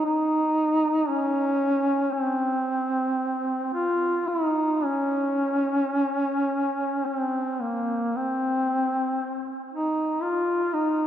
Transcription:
0, 0, Header, 1, 2, 480
1, 0, Start_track
1, 0, Tempo, 1054482
1, 968, Time_signature, 3, 2, 24, 8
1, 1456, Tempo, 1102941
1, 3376, Tempo, 1048951
1, 4955, End_track
2, 0, Start_track
2, 0, Title_t, "Duduk"
2, 0, Program_c, 0, 69
2, 24, Note_on_c, 0, 63, 97
2, 496, Note_on_c, 0, 61, 103
2, 502, Note_off_c, 0, 63, 0
2, 969, Note_on_c, 0, 60, 88
2, 976, Note_off_c, 0, 61, 0
2, 1688, Note_off_c, 0, 60, 0
2, 1691, Note_on_c, 0, 65, 91
2, 1928, Note_on_c, 0, 63, 91
2, 1934, Note_off_c, 0, 65, 0
2, 2173, Note_on_c, 0, 61, 98
2, 2179, Note_off_c, 0, 63, 0
2, 3136, Note_on_c, 0, 60, 76
2, 3142, Note_off_c, 0, 61, 0
2, 3378, Note_on_c, 0, 58, 73
2, 3385, Note_off_c, 0, 60, 0
2, 3628, Note_on_c, 0, 60, 85
2, 3635, Note_off_c, 0, 58, 0
2, 4228, Note_off_c, 0, 60, 0
2, 4343, Note_on_c, 0, 63, 81
2, 4573, Note_on_c, 0, 65, 84
2, 4579, Note_off_c, 0, 63, 0
2, 4805, Note_on_c, 0, 63, 91
2, 4812, Note_off_c, 0, 65, 0
2, 4955, Note_off_c, 0, 63, 0
2, 4955, End_track
0, 0, End_of_file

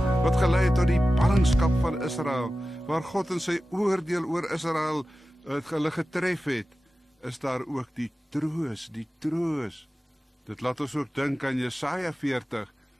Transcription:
0, 0, Header, 1, 5, 480
1, 0, Start_track
1, 0, Key_signature, 5, "major"
1, 0, Tempo, 631579
1, 8093, End_track
2, 0, Start_track
2, 0, Title_t, "Ambient pad"
2, 0, Program_c, 0, 92
2, 0, Note_on_c, 0, 47, 75
2, 0, Note_on_c, 0, 59, 71
2, 0, Note_on_c, 0, 75, 67
2, 0, Note_on_c, 0, 78, 88
2, 2460, Note_off_c, 0, 75, 0
2, 2461, Note_off_c, 0, 47, 0
2, 2461, Note_off_c, 0, 59, 0
2, 2461, Note_off_c, 0, 78, 0
2, 8093, End_track
3, 0, Start_track
3, 0, Title_t, "Hammered dulcimer"
3, 0, Program_c, 1, 15
3, 0, Note_on_c, 1, 47, 69
3, 0, Note_on_c, 1, 54, 70
3, 0, Note_on_c, 1, 59, 67
3, 0, Note_on_c, 1, 61, 53
3, 23, Note_on_c, 1, 63, 70
3, 50, Note_on_c, 1, 66, 76
3, 2657, Note_off_c, 1, 61, 0
3, 4248, Note_off_c, 1, 66, 0
3, 4681, Note_off_c, 1, 63, 0
3, 5343, Note_off_c, 1, 59, 0
3, 6325, Note_off_c, 1, 54, 0
3, 6640, Note_off_c, 1, 47, 0
3, 8093, End_track
4, 0, Start_track
4, 0, Title_t, "Fingered electric bass"
4, 0, Program_c, 2, 33
4, 0, Note_on_c, 2, 35, 78
4, 1370, Note_off_c, 2, 35, 0
4, 8093, End_track
5, 0, Start_track
5, 0, Title_t, "Drums"
5, 921, Note_on_c, 9, 47, 50
5, 997, Note_off_c, 9, 47, 0
5, 1039, Note_on_c, 9, 43, 64
5, 1115, Note_off_c, 9, 43, 0
5, 1161, Note_on_c, 9, 36, 72
5, 1237, Note_off_c, 9, 36, 0
5, 8093, End_track
0, 0, End_of_file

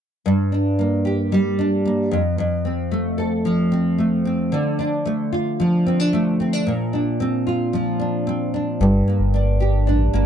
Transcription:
0, 0, Header, 1, 3, 480
1, 0, Start_track
1, 0, Tempo, 534283
1, 226, Time_signature, 4, 2, 24, 8
1, 9214, End_track
2, 0, Start_track
2, 0, Title_t, "Nylon-string guitar"
2, 0, Program_c, 0, 24
2, 230, Note_on_c, 0, 43, 63
2, 468, Note_on_c, 0, 62, 44
2, 708, Note_on_c, 0, 58, 53
2, 943, Note_on_c, 0, 67, 47
2, 1186, Note_on_c, 0, 55, 53
2, 1415, Note_off_c, 0, 62, 0
2, 1426, Note_on_c, 0, 62, 50
2, 1656, Note_off_c, 0, 58, 0
2, 1666, Note_on_c, 0, 58, 47
2, 1896, Note_off_c, 0, 43, 0
2, 1899, Note_on_c, 0, 41, 63
2, 1951, Note_off_c, 0, 67, 0
2, 1953, Note_off_c, 0, 55, 0
2, 1953, Note_off_c, 0, 58, 0
2, 1953, Note_off_c, 0, 62, 0
2, 2130, Note_off_c, 0, 41, 0
2, 2141, Note_on_c, 0, 41, 61
2, 2380, Note_on_c, 0, 60, 47
2, 2618, Note_on_c, 0, 57, 55
2, 2857, Note_on_c, 0, 69, 52
2, 3100, Note_on_c, 0, 53, 57
2, 3329, Note_off_c, 0, 60, 0
2, 3339, Note_on_c, 0, 60, 58
2, 3576, Note_off_c, 0, 57, 0
2, 3579, Note_on_c, 0, 57, 47
2, 3811, Note_off_c, 0, 60, 0
2, 3822, Note_on_c, 0, 60, 50
2, 4060, Note_on_c, 0, 50, 62
2, 4062, Note_off_c, 0, 41, 0
2, 4110, Note_off_c, 0, 60, 0
2, 4302, Note_on_c, 0, 62, 46
2, 4537, Note_off_c, 0, 57, 0
2, 4541, Note_on_c, 0, 57, 55
2, 4780, Note_off_c, 0, 69, 0
2, 4784, Note_on_c, 0, 65, 48
2, 5024, Note_off_c, 0, 53, 0
2, 5028, Note_on_c, 0, 53, 57
2, 5266, Note_off_c, 0, 62, 0
2, 5269, Note_on_c, 0, 60, 55
2, 5386, Note_off_c, 0, 60, 0
2, 5386, Note_on_c, 0, 62, 39
2, 5496, Note_off_c, 0, 57, 0
2, 5506, Note_on_c, 0, 57, 52
2, 5746, Note_off_c, 0, 62, 0
2, 5749, Note_on_c, 0, 60, 47
2, 5867, Note_off_c, 0, 60, 0
2, 5867, Note_on_c, 0, 62, 36
2, 5985, Note_off_c, 0, 50, 0
2, 5989, Note_on_c, 0, 46, 66
2, 6034, Note_off_c, 0, 57, 0
2, 6034, Note_off_c, 0, 62, 0
2, 6227, Note_on_c, 0, 62, 48
2, 6470, Note_on_c, 0, 60, 57
2, 6704, Note_off_c, 0, 65, 0
2, 6708, Note_on_c, 0, 65, 46
2, 6944, Note_off_c, 0, 53, 0
2, 6947, Note_on_c, 0, 53, 60
2, 7179, Note_off_c, 0, 62, 0
2, 7183, Note_on_c, 0, 62, 52
2, 7418, Note_off_c, 0, 60, 0
2, 7429, Note_on_c, 0, 60, 53
2, 7667, Note_off_c, 0, 62, 0
2, 7671, Note_on_c, 0, 62, 46
2, 7910, Note_off_c, 0, 46, 0
2, 7912, Note_on_c, 0, 43, 62
2, 7957, Note_off_c, 0, 53, 0
2, 7957, Note_off_c, 0, 60, 0
2, 7957, Note_off_c, 0, 65, 0
2, 7958, Note_off_c, 0, 62, 0
2, 8153, Note_on_c, 0, 58, 47
2, 8389, Note_on_c, 0, 62, 55
2, 8627, Note_on_c, 0, 67, 48
2, 8856, Note_off_c, 0, 62, 0
2, 8867, Note_on_c, 0, 62, 51
2, 9094, Note_off_c, 0, 58, 0
2, 9105, Note_on_c, 0, 58, 64
2, 9214, Note_off_c, 0, 43, 0
2, 9214, Note_off_c, 0, 58, 0
2, 9214, Note_off_c, 0, 62, 0
2, 9214, Note_off_c, 0, 67, 0
2, 9214, End_track
3, 0, Start_track
3, 0, Title_t, "Sub bass"
3, 0, Program_c, 1, 38
3, 7911, Note_on_c, 1, 31, 99
3, 8107, Note_off_c, 1, 31, 0
3, 8264, Note_on_c, 1, 31, 81
3, 8869, Note_on_c, 1, 33, 83
3, 8882, Note_off_c, 1, 31, 0
3, 9066, Note_off_c, 1, 33, 0
3, 9112, Note_on_c, 1, 31, 80
3, 9214, Note_off_c, 1, 31, 0
3, 9214, End_track
0, 0, End_of_file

